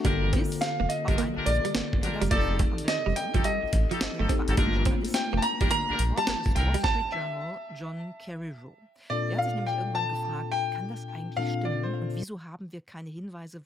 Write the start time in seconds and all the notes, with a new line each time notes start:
0.04 G1 D3 G3 A#3 D4 F4 G4 A4 A#4, kick, closed hi-hat
0.23 muted clean electric guitar stroke
0.33 C4, kick, closed hi-hat
0.52 closed hi-hat
0.61 F5, snare, closed hi-hat
0.80 F1 A#3
0.89 D#5, muted clean electric guitar stroke, closed hi-hat
1.08 G1 G3 D4 F4 G4 A#4, kick, closed hi-hat
1.18 A#3, closed hi-hat
1.36 A#1 D4 F4 G4 A#4, muted clean electric guitar stroke
1.46 A#1 D5, closed hi-hat
1.65 G3, closed hi-hat
1.75 G1 A#3, snare, closed hi-hat
1.93 G1, kick
2.03 D4 F4 G4 A#4, muted clean electric guitar stroke, closed hi-hat
2.21 F#1 G3, closed hi-hat
2.30 F1 F3 C4 D#4 F4 G4 A4 D5, kick, closed hi-hat
2.50 muted clean electric guitar stroke
2.59 A3, kick, closed hi-hat
2.78 closed hi-hat
2.88 D#5, snare, closed hi-hat
3.06 F1 G3
3.16 G5, muted clean electric guitar stroke, closed hi-hat
3.34 G1 F3 D#4 F4 G4 A4, kick, closed hi-hat
3.44 G3 D#5, closed hi-hat
3.63 A1, muted clean electric guitar stroke
3.73 A1, kick, closed hi-hat
3.91 F3 D#4 F4 G4 A4, closed hi-hat
4.01 G1, muted clean electric guitar stroke, snare, closed hi-hat
4.19 G1 A3 D#4 F4 G4 A4
4.29 C4 D#4 G4 A4, kick, closed hi-hat
4.47 G#1 D#4 F4 G4 A4, closed hi-hat
4.57 G1 G3 A3 A#3 D4 F4 G4 A#4, kick, closed hi-hat
4.76 muted clean electric guitar stroke
4.85 C4, kick, closed hi-hat
5.05 closed hi-hat
5.14 G5, snare, closed hi-hat
5.33 F1 A#3
5.37 A5
5.42 A#5, muted clean electric guitar stroke, closed hi-hat
5.61 G1 G3 D4 F4 G4 A#4, kick, closed hi-hat
5.71 A#3 A#5, closed hi-hat
5.89 A#1 D4 F4 G4 A#4, muted clean electric guitar stroke
5.99 A#1, closed hi-hat
6.17 G3 A5, closed hi-hat
6.27 G1 A#3, snare, closed hi-hat
6.46 G1, kick
6.55 C2 D4 E4 A4 A#4 G5, muted clean electric guitar stroke, closed hi-hat
6.74 G3, closed hi-hat
6.84 A5, kick, snare
7.12 E5
9.10 A#2 C4 D4 F4 A4 D5
9.38 F5
9.67 G5
9.95 A5
10.52 G5
11.36 A#2 C4 D4 F4 A4 F5
11.65 D5
11.83 C5